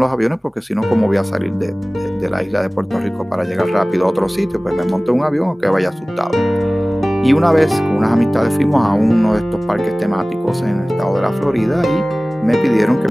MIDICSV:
0, 0, Header, 1, 2, 480
1, 0, Start_track
1, 0, Key_signature, -2, "minor"
1, 0, Tempo, 688863
1, 571, Time_signature, 4, 2, 24, 8
1, 9120, End_track
2, 0, Start_track
2, 0, Title_t, "Nylon-string guitar"
2, 0, Program_c, 0, 24
2, 570, Note_on_c, 0, 43, 72
2, 574, Note_on_c, 0, 70, 59
2, 1350, Note_off_c, 0, 70, 0
2, 1357, Note_on_c, 0, 70, 47
2, 2025, Note_on_c, 0, 58, 50
2, 2480, Note_off_c, 0, 70, 0
2, 2497, Note_off_c, 0, 43, 0
2, 2502, Note_off_c, 0, 58, 0
2, 2503, Note_on_c, 0, 53, 69
2, 2505, Note_on_c, 0, 69, 65
2, 3272, Note_off_c, 0, 69, 0
2, 3280, Note_on_c, 0, 69, 47
2, 3938, Note_on_c, 0, 51, 56
2, 4228, Note_off_c, 0, 53, 0
2, 4233, Note_off_c, 0, 51, 0
2, 4236, Note_on_c, 0, 53, 52
2, 4401, Note_off_c, 0, 69, 0
2, 4410, Note_on_c, 0, 70, 99
2, 4421, Note_off_c, 0, 53, 0
2, 4423, Note_on_c, 0, 43, 73
2, 4427, Note_on_c, 0, 55, 51
2, 4433, Note_on_c, 0, 58, 52
2, 4437, Note_on_c, 0, 62, 52
2, 4893, Note_off_c, 0, 55, 0
2, 4894, Note_off_c, 0, 70, 0
2, 4898, Note_on_c, 0, 67, 81
2, 4901, Note_on_c, 0, 55, 56
2, 5277, Note_off_c, 0, 62, 0
2, 5280, Note_on_c, 0, 65, 66
2, 5363, Note_off_c, 0, 67, 0
2, 5371, Note_on_c, 0, 67, 75
2, 5384, Note_on_c, 0, 50, 57
2, 5669, Note_off_c, 0, 65, 0
2, 5688, Note_on_c, 0, 62, 43
2, 5852, Note_off_c, 0, 50, 0
2, 5861, Note_on_c, 0, 50, 55
2, 6153, Note_off_c, 0, 50, 0
2, 6158, Note_on_c, 0, 51, 53
2, 6316, Note_off_c, 0, 55, 0
2, 6334, Note_off_c, 0, 67, 0
2, 6339, Note_off_c, 0, 43, 0
2, 6341, Note_off_c, 0, 51, 0
2, 6343, Note_on_c, 0, 53, 76
2, 6344, Note_off_c, 0, 58, 0
2, 6345, Note_off_c, 0, 62, 0
2, 6816, Note_on_c, 0, 60, 61
2, 6820, Note_on_c, 0, 69, 52
2, 7115, Note_on_c, 0, 65, 49
2, 7298, Note_on_c, 0, 48, 57
2, 7585, Note_off_c, 0, 69, 0
2, 7593, Note_on_c, 0, 69, 63
2, 7766, Note_off_c, 0, 53, 0
2, 7769, Note_on_c, 0, 55, 54
2, 8062, Note_off_c, 0, 55, 0
2, 8065, Note_on_c, 0, 53, 56
2, 8231, Note_off_c, 0, 60, 0
2, 8234, Note_off_c, 0, 65, 0
2, 8234, Note_off_c, 0, 69, 0
2, 8248, Note_on_c, 0, 72, 107
2, 8249, Note_off_c, 0, 48, 0
2, 8252, Note_off_c, 0, 53, 0
2, 8252, Note_on_c, 0, 51, 77
2, 8730, Note_off_c, 0, 72, 0
2, 8733, Note_on_c, 0, 70, 93
2, 8739, Note_on_c, 0, 55, 59
2, 9037, Note_on_c, 0, 58, 44
2, 9112, Note_off_c, 0, 70, 0
2, 9120, Note_off_c, 0, 51, 0
2, 9120, Note_off_c, 0, 55, 0
2, 9120, Note_off_c, 0, 58, 0
2, 9120, End_track
0, 0, End_of_file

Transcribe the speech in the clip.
los aviones, porque si no, ¿cómo voy a salir de, la isla de Puerto Rico para llegar rápido a otro sitio? Pues me monto en un avión o que vaya asustado. Y una vez, con unas amistades, fuimos a uno de estos parques temáticos en el estado de la Florida y me pidieron que